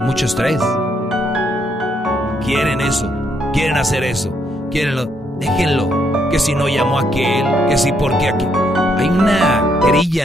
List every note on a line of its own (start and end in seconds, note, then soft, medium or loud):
0.00 0.60 A2 soft
0.00 0.38 F#3 soft
0.00 0.50 A3 soft
0.00 0.03 C#4 soft
0.00 0.23 C#4 soft
0.00 0.16 F#4 soft
0.00 0.67 C#5 medium
0.00 0.38 E5 medium
0.00 0.36 F#5 medium
0.00 0.67 A5 medium
0.00 0.67 C#6 medium
0.00 0.37 E6 medium
0.00 0.39 F#6 medium
0.16 0.35 F#4 soft
0.28 0.47 C#4 soft
0.37 0.59 F#3 soft
0.37 0.61 E5 medium
0.37 0.63 E6 medium
0.50 0.64 A3 soft
0.60 2.04 B2 medium
0.60 1.09 D5 medium
0.60 1.09 B5 medium
0.60 1.12 D6 medium
0.75 0.96 F#3 soft
0.87 1.08 A3 soft
1.00 1.20 F#4 soft
1.11 1.33 A3 soft
1.11 1.35 F#5 medium
1.11 1.36 F#6 medium
1.25 1.44 A4 soft
1.35 1.56 F#4 soft
1.35 1.80 G#5 medium
1.35 1.83 G#6 medium
1.47 1.67 A3 soft
1.58 1.79 F#4 soft
1.70 1.91 A3 soft
1.80 2.03 F#4 soft
1.80 2.06 F#5 medium
1.80 2.07 F#6 medium
1.93 2.08 A3 soft
2.05 2.82 C#2 medium
2.05 2.54 C#5 medium
2.05 2.54 A5 medium
2.05 2.57 C#6 medium
2.20 2.41 A2 soft
2.31 2.53 C#3 soft
2.44 2.66 A3 soft
2.55 2.79 F#4 soft
2.55 2.83 E5 medium
2.55 2.84 E6 medium
2.70 2.85 C#4 soft
2.82 3.69 C#2 medium
2.82 3.38 F5 medium
2.82 3.38 C#6 medium
2.82 3.41 F6 medium
3.01 3.23 G#2 soft
3.14 3.37 C#3 soft
3.29 3.52 G#3 soft
3.40 3.66 C#4 soft
3.40 3.70 G#4 soft
3.40 3.71 G#5 medium
3.56 3.72 G#3 soft
3.70 5.44 F#2 soft
3.70 4.58 A4 soft
3.70 4.58 F#5 soft
3.70 4.61 A5 medium
3.87 4.11 F#3 soft
4.03 4.27 C#3 soft
4.18 4.42 A3 soft
4.32 4.56 C#4 soft
4.47 4.71 A3 soft
4.61 4.86 C#4 soft
4.77 5.01 A3 soft
4.92 5.16 C#4 soft
5.07 5.31 A3 soft
5.22 5.44 C#3 soft
5.36 5.49 F#3 soft
5.46 5.70 F#1 soft
5.46 5.70 F#2 medium
5.46 5.90 A4 medium
5.46 5.90 F#5 medium
5.46 5.92 A5 medium
5.70 5.90 C#3 soft
5.70 5.91 A3 soft
5.70 5.91 C#4 soft
5.91 6.13 C#3 soft
5.91 6.13 A3 soft
5.91 6.13 C#4 medium
5.91 6.13 C#5 medium
5.91 6.14 C#6 medium
6.14 6.35 C#3 soft
6.14 6.35 A3 soft
6.14 6.35 C#4 soft
6.14 6.56 D5 medium
6.14 6.59 D6 medium
6.36 6.56 C#3 soft
6.36 6.56 A3 soft
6.36 6.57 C#4 soft
6.56 6.78 C#3 soft
6.56 6.79 A3 soft
6.56 6.79 C#4 soft
6.56 6.79 C#5 medium
6.56 6.80 C#6 medium
6.74 6.99 G#2 medium
6.78 7.02 G#1 medium
6.78 7.21 B4 medium
6.78 7.22 G#5 medium
6.78 7.24 B5 medium
7.02 7.22 F3 soft
7.02 7.23 G#3 soft
7.02 7.23 C#4 soft
7.24 7.44 F3 soft
7.24 7.45 G#3 soft
7.24 7.46 C#4 medium
7.24 7.46 G#4 medium
7.24 7.47 G#5 medium
7.45 7.67 F3 soft
7.45 7.67 G#3 soft
7.45 7.67 C#4 medium
7.45 7.53 F5 medium
7.53 7.59 D5 medium
7.57 8.08 F4 medium
7.57 8.08 C#5 medium
7.57 8.11 F5 medium
7.69 7.89 F3 soft
7.69 7.89 G#3 soft
7.69 7.89 C#4 soft
7.91 8.10 F3 soft
7.91 8.11 G#3 soft
7.91 8.11 C#4 soft
8.11 8.33 F#1 medium
8.11 8.33 F#2 medium
8.11 8.52 A4 medium
8.11 8.52 F#5 medium
8.11 8.54 A5 medium
8.34 8.53 F#3 medium
8.34 8.53 A3 soft
8.34 8.54 C#4 medium
8.54 8.75 F#3 medium
8.54 8.75 A3 medium
8.54 8.75 C#4 medium
8.54 8.76 C#5 medium
8.54 8.76 C#6 loud
8.75 8.97 F#3 medium
8.75 8.97 A3 medium
8.75 8.97 C#4 medium
8.75 9.18 F#5 medium
8.75 9.18 C#6 medium
8.75 9.20 F#6 loud
9.00 9.19 F#3 soft
9.00 9.19 A3 soft
9.00 9.20 C#4 soft
9.19 9.40 F#3 soft
9.19 9.40 A3 soft
9.19 9.40 C#4 medium
9.19 9.40 E5 medium
9.19 9.41 E6 loud
9.41 9.62 D2 medium
9.41 9.81 D5 medium
9.41 9.81 A5 medium
9.41 9.83 D6 loud
9.62 9.81 F#3 medium
9.62 9.81 A3 medium
9.62 9.81 D4 medium
9.81 10.02 F#3 medium
9.81 10.02 A3 medium
9.81 10.02 D4 medium
9.81 10.03 B4 medium
9.81 10.03 B5 loud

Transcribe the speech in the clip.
mucho estrés. Quieren eso, quieren hacer eso, quierenlo, déjenlo. Que si no llamó aquel, que si porque aquí. Hay una grilla